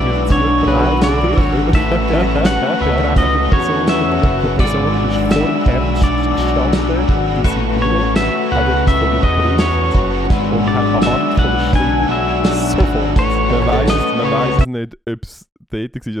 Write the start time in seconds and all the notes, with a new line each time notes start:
Already playing: B1 G#3 D4 E4 F#4 B4 D5 F#5 G#5 E6
0.00 F#3
0.29 G#2 E3 F#3 D4 F#4 B4 C#5, kick, closed hi-hat
0.64 B1 D4 F#4 B4
0.69 F#3
1.00 F#3 D4 F#4 D5, snare, closed hi-hat, tambourine
1.05 B4
1.36 G#1 D4 F#4 B4 C#5, kick
1.41 F#3
1.72 A1 A3 C#4 F#4 B4 E5 A5 C#6, kick, closed hi-hat
2.07 F#4 B4
2.13 C#4
2.43 A3 C#4 F#4 F#5, snare, closed hi-hat, tambourine
2.48 B4
2.79 C#2 F#4 B4 E5
2.84 C#4
3.15 A3 C#4 F#4 B4 D#5, kick, closed hi-hat
3.50 E2 F#4 B4 C#5, kick
3.56 C#4
3.86 A3 C#4 F#4 E5, snare, closed hi-hat, tambourine
3.91 B4
4.11 F#4
4.22 F#1 F#4 B4, kick
4.27 C#4
4.58 G#1 G#2 E3 F#3 G#3 D4 F#4 B4 D5 F#5 G#5 E6, kick, closed hi-hat
4.93 D4 F#4 B4
4.99 F#3
5.29 F#3 D4 F#4 E5, snare, closed hi-hat, tambourine
5.34 B4
5.65 B1 D4 F#4 B4, kick
5.70 F#3
6.01 G#2 E3 F#3 D4 F#4 B4 D5, kick, closed hi-hat
6.36 B1 D4 F#4 B4
6.42 F#3
6.72 F#3 D4 F#4, snare, closed hi-hat, tambourine
6.77 B4
7.07 G#1 D4 F#4 B4, kick
7.13 F#3
7.43 A1 A3 C#4 F#4 B4 F#5 A5 C#6, kick, closed hi-hat
7.78 F#4 B4 C#5
7.84 C#4
8.14 A3 C#4 F#4 E5, snare, closed hi-hat, tambourine
8.20 B4
8.50 C#2 F#4 B4 F#5
8.55 C#4
8.86 A3 C#4 F#4 B4 E5, kick, closed hi-hat
9.22 E2 F#4 B4 D#5, kick
9.27 C#4
9.57 A3 C#4 F#4 C#5, snare, closed hi-hat, tambourine
9.62 B4
9.93 F#1 F#4 B4, kick
9.98 C#4
10.25 G#2 F#4
10.30 G#1 E3 F#3 G#3 D4 F#4 B4 D5 G#5 E6, kick, closed hi-hat
10.64 D4 F#4 B4 D5
10.70 F#3
11.00 F#3 D4 F#4 E5, snare, closed hi-hat, tambourine
11.06 B4
11.36 B1 D4 F#4 B4 F#5, kick
11.41 F#3
11.72 G#2 E3 F#3 D4 F#4 B4 G#5, kick, closed hi-hat
12.08 B1 D4 F#4 B4 E5
12.13 F#3
12.43 F#3 D4 F#4, snare, closed hi-hat, tambourine
12.48 B4
12.79 G#1 D4 F#4 B4, kick
12.84 F#3
13.15 A1 A3 C#4 F#4 B4 C#5 A5 C#6, kick, closed hi-hat
13.50 F#4 B4
13.55 C#4
13.72 A4
13.86 A3 C#4 F#4 D#5, snare, closed hi-hat, tambourine
13.92 B4
14.22 C#2 F#4 B4 C#5
14.27 C#4
14.58 A3 C#4 F#4 B4 E5, kick, closed hi-hat